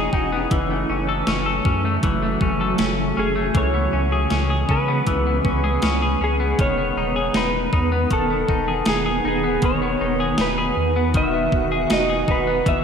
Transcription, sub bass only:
0, 0, Header, 1, 2, 480
1, 0, Start_track
1, 0, Key_signature, 4, "major"
1, 0, Tempo, 759494
1, 324, Time_signature, 4, 2, 24, 8
1, 8113, End_track
2, 0, Start_track
2, 0, Title_t, "Sub bass"
2, 0, Program_c, 0, 38
2, 82, Note_on_c, 0, 28, 91
2, 294, Note_off_c, 0, 28, 0
2, 323, Note_on_c, 0, 30, 107
2, 534, Note_off_c, 0, 30, 0
2, 565, Note_on_c, 0, 30, 95
2, 776, Note_off_c, 0, 30, 0
2, 803, Note_on_c, 0, 30, 87
2, 1015, Note_off_c, 0, 30, 0
2, 1044, Note_on_c, 0, 42, 100
2, 1255, Note_off_c, 0, 42, 0
2, 1282, Note_on_c, 0, 30, 104
2, 1494, Note_off_c, 0, 30, 0
2, 1523, Note_on_c, 0, 30, 84
2, 1734, Note_off_c, 0, 30, 0
2, 1765, Note_on_c, 0, 30, 85
2, 1976, Note_off_c, 0, 30, 0
2, 2006, Note_on_c, 0, 30, 83
2, 2216, Note_off_c, 0, 30, 0
2, 2240, Note_on_c, 0, 37, 91
2, 2453, Note_off_c, 0, 37, 0
2, 2484, Note_on_c, 0, 37, 97
2, 2695, Note_off_c, 0, 37, 0
2, 2726, Note_on_c, 0, 37, 89
2, 2936, Note_off_c, 0, 37, 0
2, 2964, Note_on_c, 0, 49, 88
2, 3175, Note_off_c, 0, 49, 0
2, 3203, Note_on_c, 0, 37, 90
2, 3414, Note_off_c, 0, 37, 0
2, 3442, Note_on_c, 0, 37, 88
2, 3654, Note_off_c, 0, 37, 0
2, 3683, Note_on_c, 0, 37, 80
2, 3894, Note_off_c, 0, 37, 0
2, 3921, Note_on_c, 0, 37, 80
2, 4134, Note_off_c, 0, 37, 0
2, 4162, Note_on_c, 0, 28, 96
2, 4374, Note_off_c, 0, 28, 0
2, 4402, Note_on_c, 0, 28, 89
2, 4614, Note_off_c, 0, 28, 0
2, 4641, Note_on_c, 0, 28, 91
2, 4853, Note_off_c, 0, 28, 0
2, 4884, Note_on_c, 0, 40, 101
2, 5095, Note_off_c, 0, 40, 0
2, 5123, Note_on_c, 0, 28, 101
2, 5335, Note_off_c, 0, 28, 0
2, 5363, Note_on_c, 0, 28, 90
2, 5575, Note_off_c, 0, 28, 0
2, 5606, Note_on_c, 0, 28, 96
2, 5816, Note_off_c, 0, 28, 0
2, 5845, Note_on_c, 0, 28, 87
2, 6055, Note_off_c, 0, 28, 0
2, 6083, Note_on_c, 0, 28, 97
2, 6294, Note_off_c, 0, 28, 0
2, 6326, Note_on_c, 0, 28, 103
2, 6536, Note_off_c, 0, 28, 0
2, 6564, Note_on_c, 0, 28, 85
2, 6775, Note_off_c, 0, 28, 0
2, 6804, Note_on_c, 0, 40, 89
2, 7044, Note_on_c, 0, 28, 101
2, 7053, Note_off_c, 0, 40, 0
2, 7255, Note_off_c, 0, 28, 0
2, 7284, Note_on_c, 0, 28, 98
2, 7495, Note_off_c, 0, 28, 0
2, 7526, Note_on_c, 0, 28, 100
2, 7736, Note_off_c, 0, 28, 0
2, 7760, Note_on_c, 0, 28, 88
2, 7973, Note_off_c, 0, 28, 0
2, 8003, Note_on_c, 0, 30, 95
2, 8113, Note_off_c, 0, 30, 0
2, 8113, End_track
0, 0, End_of_file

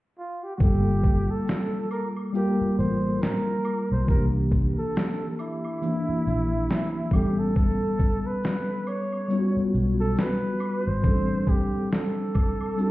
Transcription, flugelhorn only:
0, 0, Header, 1, 2, 480
1, 0, Start_track
1, 0, Tempo, 869565
1, 336, Time_signature, 4, 2, 24, 8
1, 7124, End_track
2, 0, Start_track
2, 0, Title_t, "Flugelhorn"
2, 0, Program_c, 0, 56
2, 101, Note_on_c, 0, 65, 80
2, 240, Note_on_c, 0, 67, 72
2, 248, Note_off_c, 0, 65, 0
2, 306, Note_off_c, 0, 67, 0
2, 309, Note_on_c, 0, 66, 62
2, 341, Note_on_c, 0, 67, 83
2, 349, Note_off_c, 0, 66, 0
2, 720, Note_on_c, 0, 69, 87
2, 729, Note_off_c, 0, 67, 0
2, 1058, Note_off_c, 0, 69, 0
2, 1060, Note_on_c, 0, 70, 80
2, 1148, Note_off_c, 0, 70, 0
2, 1299, Note_on_c, 0, 67, 90
2, 1521, Note_off_c, 0, 67, 0
2, 1537, Note_on_c, 0, 72, 81
2, 1778, Note_on_c, 0, 70, 93
2, 1786, Note_off_c, 0, 72, 0
2, 2157, Note_off_c, 0, 70, 0
2, 2161, Note_on_c, 0, 72, 84
2, 2252, Note_off_c, 0, 72, 0
2, 2261, Note_on_c, 0, 70, 86
2, 2350, Note_off_c, 0, 70, 0
2, 2642, Note_on_c, 0, 69, 92
2, 2957, Note_off_c, 0, 69, 0
2, 2982, Note_on_c, 0, 64, 97
2, 3942, Note_on_c, 0, 67, 80
2, 3950, Note_off_c, 0, 64, 0
2, 4080, Note_on_c, 0, 69, 88
2, 4088, Note_off_c, 0, 67, 0
2, 4176, Note_off_c, 0, 69, 0
2, 4179, Note_on_c, 0, 69, 95
2, 4561, Note_on_c, 0, 71, 94
2, 4570, Note_off_c, 0, 69, 0
2, 4901, Note_on_c, 0, 73, 96
2, 4909, Note_off_c, 0, 71, 0
2, 5354, Note_off_c, 0, 73, 0
2, 5523, Note_on_c, 0, 69, 101
2, 5623, Note_on_c, 0, 71, 101
2, 5632, Note_off_c, 0, 69, 0
2, 6003, Note_on_c, 0, 72, 101
2, 6011, Note_off_c, 0, 71, 0
2, 6344, Note_on_c, 0, 67, 85
2, 6352, Note_off_c, 0, 72, 0
2, 6578, Note_off_c, 0, 67, 0
2, 6581, Note_on_c, 0, 69, 94
2, 7124, Note_off_c, 0, 69, 0
2, 7124, End_track
0, 0, End_of_file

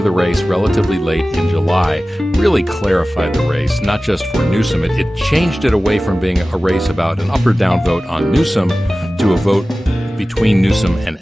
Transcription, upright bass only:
0, 0, Header, 1, 3, 480
1, 0, Start_track
1, 0, Key_signature, -2, "major"
1, 0, Tempo, 501253
1, 1764, Time_signature, 4, 2, 24, 8
1, 10586, End_track
2, 0, Start_track
2, 0, Title_t, "Upright bass"
2, 0, Program_c, 0, 32
2, 0, Note_on_c, 0, 45, 83
2, 304, Note_off_c, 0, 45, 0
2, 320, Note_on_c, 0, 43, 95
2, 787, Note_off_c, 0, 43, 0
2, 797, Note_on_c, 0, 38, 91
2, 1266, Note_off_c, 0, 38, 0
2, 1278, Note_on_c, 0, 42, 92
2, 1747, Note_off_c, 0, 42, 0
2, 1756, Note_on_c, 0, 43, 81
2, 2226, Note_off_c, 0, 43, 0
2, 2237, Note_on_c, 0, 39, 95
2, 2707, Note_off_c, 0, 39, 0
2, 2718, Note_on_c, 0, 38, 83
2, 3187, Note_off_c, 0, 38, 0
2, 3194, Note_on_c, 0, 34, 93
2, 3665, Note_off_c, 0, 34, 0
2, 3676, Note_on_c, 0, 36, 84
2, 4146, Note_off_c, 0, 36, 0
2, 4155, Note_on_c, 0, 34, 90
2, 4624, Note_off_c, 0, 34, 0
2, 4638, Note_on_c, 0, 35, 88
2, 4803, Note_off_c, 0, 35, 0
2, 4803, Note_on_c, 0, 33, 60
2, 4960, Note_off_c, 0, 33, 0
2, 4965, Note_on_c, 0, 30, 67
2, 5113, Note_off_c, 0, 30, 0
2, 5124, Note_on_c, 0, 37, 91
2, 5419, Note_off_c, 0, 37, 0
2, 5603, Note_on_c, 0, 38, 89
2, 6068, Note_off_c, 0, 38, 0
2, 6082, Note_on_c, 0, 39, 101
2, 6547, Note_off_c, 0, 39, 0
2, 6564, Note_on_c, 0, 43, 90
2, 7027, Note_off_c, 0, 43, 0
2, 7040, Note_on_c, 0, 46, 93
2, 7505, Note_off_c, 0, 46, 0
2, 7520, Note_on_c, 0, 48, 79
2, 7985, Note_off_c, 0, 48, 0
2, 8001, Note_on_c, 0, 43, 104
2, 8465, Note_off_c, 0, 43, 0
2, 8474, Note_on_c, 0, 41, 86
2, 8941, Note_off_c, 0, 41, 0
2, 8958, Note_on_c, 0, 45, 97
2, 9423, Note_off_c, 0, 45, 0
2, 9440, Note_on_c, 0, 46, 74
2, 9904, Note_off_c, 0, 46, 0
2, 9918, Note_on_c, 0, 34, 94
2, 10384, Note_off_c, 0, 34, 0
2, 10401, Note_on_c, 0, 36, 75
2, 10586, Note_off_c, 0, 36, 0
2, 10586, End_track
3, 0, Start_track
3, 0, Title_t, "Muted upright bass strokes"
3, 5439, Note_on_c, 9, 29, 40
3, 5535, Note_off_c, 9, 29, 0
3, 10586, End_track
0, 0, End_of_file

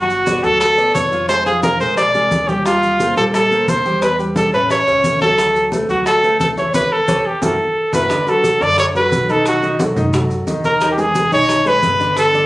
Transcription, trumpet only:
0, 0, Header, 1, 2, 480
1, 0, Start_track
1, 0, Tempo, 340136
1, 1823, Time_signature, 4, 2, 24, 8
1, 17571, End_track
2, 0, Start_track
2, 0, Title_t, "Trumpet"
2, 0, Program_c, 0, 56
2, 0, Note_on_c, 0, 66, 93
2, 621, Note_on_c, 0, 69, 102
2, 643, Note_off_c, 0, 66, 0
2, 843, Note_off_c, 0, 69, 0
2, 852, Note_on_c, 0, 69, 104
2, 1303, Note_off_c, 0, 69, 0
2, 1335, Note_on_c, 0, 73, 87
2, 1786, Note_off_c, 0, 73, 0
2, 1818, Note_on_c, 0, 72, 101
2, 2044, Note_off_c, 0, 72, 0
2, 2064, Note_on_c, 0, 68, 84
2, 2288, Note_off_c, 0, 68, 0
2, 2300, Note_on_c, 0, 70, 87
2, 2526, Note_off_c, 0, 70, 0
2, 2543, Note_on_c, 0, 72, 95
2, 2768, Note_off_c, 0, 72, 0
2, 2784, Note_on_c, 0, 74, 92
2, 3508, Note_on_c, 0, 67, 81
2, 3530, Note_off_c, 0, 74, 0
2, 3742, Note_off_c, 0, 67, 0
2, 3751, Note_on_c, 0, 65, 92
2, 4421, Note_off_c, 0, 65, 0
2, 4481, Note_on_c, 0, 69, 91
2, 4587, Note_off_c, 0, 69, 0
2, 4725, Note_on_c, 0, 69, 91
2, 5203, Note_on_c, 0, 72, 89
2, 5224, Note_off_c, 0, 69, 0
2, 5678, Note_off_c, 0, 72, 0
2, 5684, Note_on_c, 0, 71, 90
2, 5902, Note_off_c, 0, 71, 0
2, 6168, Note_on_c, 0, 69, 80
2, 6385, Note_off_c, 0, 69, 0
2, 6406, Note_on_c, 0, 71, 90
2, 6624, Note_off_c, 0, 71, 0
2, 6652, Note_on_c, 0, 73, 103
2, 7314, Note_off_c, 0, 73, 0
2, 7362, Note_on_c, 0, 69, 88
2, 8029, Note_off_c, 0, 69, 0
2, 8324, Note_on_c, 0, 66, 80
2, 8543, Note_off_c, 0, 66, 0
2, 8566, Note_on_c, 0, 69, 95
2, 9008, Note_off_c, 0, 69, 0
2, 9040, Note_on_c, 0, 69, 82
2, 9147, Note_off_c, 0, 69, 0
2, 9289, Note_on_c, 0, 73, 76
2, 9506, Note_off_c, 0, 73, 0
2, 9524, Note_on_c, 0, 71, 96
2, 9772, Note_on_c, 0, 69, 87
2, 9793, Note_off_c, 0, 71, 0
2, 10247, Note_on_c, 0, 67, 78
2, 10269, Note_off_c, 0, 69, 0
2, 10485, Note_on_c, 0, 69, 80
2, 10506, Note_off_c, 0, 67, 0
2, 11200, Note_off_c, 0, 69, 0
2, 11213, Note_on_c, 0, 71, 87
2, 11697, Note_on_c, 0, 69, 91
2, 11718, Note_off_c, 0, 71, 0
2, 12173, Note_on_c, 0, 74, 113
2, 12194, Note_off_c, 0, 69, 0
2, 12403, Note_off_c, 0, 74, 0
2, 12410, Note_on_c, 0, 73, 100
2, 12514, Note_off_c, 0, 73, 0
2, 12650, Note_on_c, 0, 71, 97
2, 13133, Note_on_c, 0, 69, 86
2, 13154, Note_off_c, 0, 71, 0
2, 13361, Note_off_c, 0, 69, 0
2, 13373, Note_on_c, 0, 66, 86
2, 13808, Note_off_c, 0, 66, 0
2, 15034, Note_on_c, 0, 70, 85
2, 15383, Note_off_c, 0, 70, 0
2, 15408, Note_on_c, 0, 67, 78
2, 15515, Note_on_c, 0, 68, 86
2, 15536, Note_off_c, 0, 67, 0
2, 15983, Note_off_c, 0, 68, 0
2, 15992, Note_on_c, 0, 73, 110
2, 16477, Note_on_c, 0, 71, 101
2, 16498, Note_off_c, 0, 73, 0
2, 17185, Note_off_c, 0, 71, 0
2, 17191, Note_on_c, 0, 69, 94
2, 17571, Note_off_c, 0, 69, 0
2, 17571, End_track
0, 0, End_of_file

